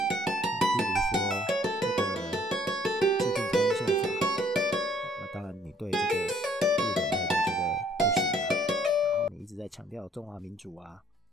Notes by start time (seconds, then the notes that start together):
0.10 F#5
0.27 A5
0.44 A#5
0.61 B5
0.79 A5
0.95 G5
1.14 F#5
1.30 E5
1.49 C#5
1.64 A4
1.82 B4
1.98 C#5
2.16 E4
2.33 A4
2.51 C#5
2.67 C#5
2.85 A4
3.01 G4
3.20 B4
3.35 C#5
3.53 B4
3.70 A4
3.87 G4
4.03 A4
4.21 C#5
4.38 B4
4.56 D5
4.72 C#5
5.93 G#4
6.10 A4
6.28 B4
6.44 C#5
6.61 D5
6.78 C#5
6.96 E5
7.12 F#5
7.30 A5
7.47 G5
8.00 F5
8.16 F#5
8.33 E5
8.50 D5
8.69 C#5
8.85 D5